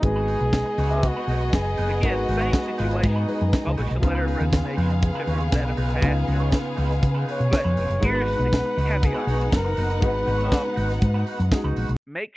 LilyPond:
<<
  \new Staff \with { instrumentName = "Flugelhorn" } { \time 4/4 \key gis \dorian \tempo 4 = 120 gis'2 fis'4 gis'4 | fis'4. eis'8 dis'4. r8 | r1 | r2 r8 cis''4. |
b'2 gis'4 ais'4 | b'2 r2 | }
  \new Staff \with { instrumentName = "Violin section" } { \time 4/4 \key gis \dorian <b gis' dis''>1~ | <b gis' dis''>1 | <b gis' eis''>1~ | <b gis' eis''>1 |
<b dis' fis''>1~ | <b dis' fis''>1 | }
  \new Staff \with { instrumentName = "Clean electric guitar" } { \time 4/4 \key gis \dorian r16 <dis' fis' b'>16 <dis' fis' b'>16 r8. <dis' fis' b'>16 r8 <dis' fis' b'>16 <dis' fis' cis''>16 r8. <dis' fis' b'>16 <dis' fis' b'>16 | <dis' fis' b'>16 r16 <dis' fis' b'>16 <dis' fis' cis''>16 r8 <dis' fis' b'>16 r8 <dis' fis' b'>16 <dis' fis' b'>16 r8. <dis' fis' b'>16 r16 | r16 <dis' eis' b'>16 <dis' eis' b'>16 r8. <dis' eis' b'>16 r8 <dis' eis' b'>16 <dis' eis' cis''>16 r8. <dis' eis' b'>16 <dis' eis' b'>16 | <dis' eis' b'>16 r16 <dis' eis' b'>16 <dis' eis' cis''>16 r8 <dis' eis' b'>16 r8 <dis' eis' b'>16 <dis' eis' b'>16 r8 <dis' eis' b'>16 <dis' eis' b'>16 r16 |
r16 <dis' fis' b'>16 <dis' fis' b'>16 r8. <dis' fis' b'>16 r8 <dis' fis' b'>16 <dis' fis' cis''>16 r8. <dis' fis' b'>16 <dis' fis' b'>16 | <dis' fis' b'>16 r16 <dis' fis' b'>16 <dis' fis' cis''>16 r8 <dis' fis' b'>16 r8 <dis' fis' b'>16 <dis' fis' b'>16 r8 <dis' fis' b'>16 <dis' fis' b'>16 r16 | }
  \new Staff \with { instrumentName = "Grand piano" } { \time 4/4 \key gis \dorian <gis dis' fis' b'>1 | <gis dis' fis' ais' b'>2~ <gis dis' fis' ais' b'>8 <gis dis' fis' b'>4. | <cis b dis' eis'>1 | <cis b dis' eis'>1 |
<gis b dis' fis' ais'>1 | <gis dis' fis' b'>2. <gis dis' fis' gis'>4 | }
  \new Staff \with { instrumentName = "Fingered electric bass" } { \clef bass \time 4/4 \key gis \dorian gis,,8. b,,8 r16 cis,8. r16 b,,8 fis,,8 fis,,8 | gis,,8 gis,,8 r8 gis,,8 gis,8 r16 fis,16 r16 cis,16 ais,,16 b,,16 | cis,8. dis,8 r16 eis,8. r16 dis,8 b,,8 b,,8 | cis,8 cis,8 r8 cis,8 cis8 r16 b,16 r16 eis,16 eis,,16 fis,,16 |
gis,,8. b,,8 r16 cis,8. r16 b,,8 fis,,8 fis,,8 | gis,,8 gis,,8 r8 gis,,8 gis,8 r16 fis,16 r16 cis,16 ais,,16 b,,16 | }
  \new DrumStaff \with { instrumentName = "Drums" } \drummode { \time 4/4 <hh bd>8 hho16 hh16 <hh bd sn>8 hho16 hh16 <hh bd>8 hho16 hh16 <hh bd sn>8 hho16 hh16 | <hh bd>8 hho16 hh16 <hh bd sn>8 hho16 hh16 <hh bd>8 hho16 hh16 <hh bd sn>8 hho16 hh16 | <hh bd>8 hho16 hh16 <hh bd sn>8 hho16 hh16 <hh bd>8 hho16 hh16 <hh bd sn>8 hho16 hh16 | <hh bd>8 hho16 hh16 <hh bd sn>8 hho16 <hh sn>16 <hh bd>8 hho16 hh16 <hh bd sn>8 hho16 hh16 |
<hh bd>8 hho16 hh16 <hh bd sn>8 hho16 hh16 <hh bd>8 hho16 hh16 <hh bd sn>8 hho16 hh16 | <hh bd>8 hho16 hh16 <hh bd sn>8 hho16 <hh sn>16 <hh bd>8 hho16 hh16 <hh bd sn>8 hho16 hh16 | }
>>